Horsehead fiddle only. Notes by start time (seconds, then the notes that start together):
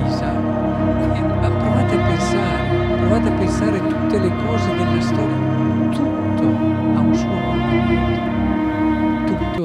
Already playing: D#4
0.19 D#4
1.34 F4
3.10 D#4
4.23 F4
5.11 D#4
5.95 D#4
7.13 F4
8.26 D#4
9.41 F4